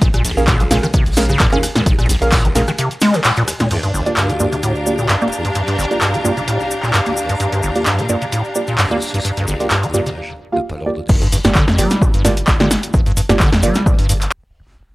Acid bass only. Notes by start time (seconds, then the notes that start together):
0.02 A#2
0.14 A#2
0.25 A#1
0.48 A#2
0.60 A#3
0.71 A#2
0.83 D#3
0.94 C3
1.30 C#3
1.40 A#2
1.53 C#4
1.76 A#2
1.86 A#2
1.99 A#2
2.09 A#1
2.33 A#2
2.45 A#3
2.56 A#2
2.68 D#3
2.79 C3
3.02 G#3
3.14 C#3
3.25 A#2
3.37 A#2
3.60 A#2
3.71 G2
3.83 G2
3.94 G1
4.17 G2
4.29 G3
4.40 G2
4.53 C3
4.63 A2
4.99 A#2
5.09 G2
5.22 A#3
5.45 G2
5.55 G2
5.68 G2
5.78 G1
6.01 G2
6.14 G3
6.25 G2
6.37 C3
6.48 A2
6.83 A#2
6.94 G2
7.06 A#3
7.29 G2
7.40 G2
7.53 G2
7.63 G1
7.86 G2
7.99 G3
8.09 G2
8.22 C3
8.32 A2
8.68 A#2
8.78 G2
8.91 A#3
9.14 G2
9.25 G2
9.37 G2
9.48 G1
9.71 G2
9.83 G3
9.94 G2
10.06 C3
11.09 G2
11.22 G2
11.32 G2
11.45 G2
11.55 D3
11.68 F2
11.79 G3
12.01 G2
12.14 G2
12.25 G2
12.60 D3
12.94 G2
13.06 G2
13.17 G2
13.29 G2
13.40 D3
13.53 F2
13.63 G3
13.86 G2
13.99 G2
14.09 G2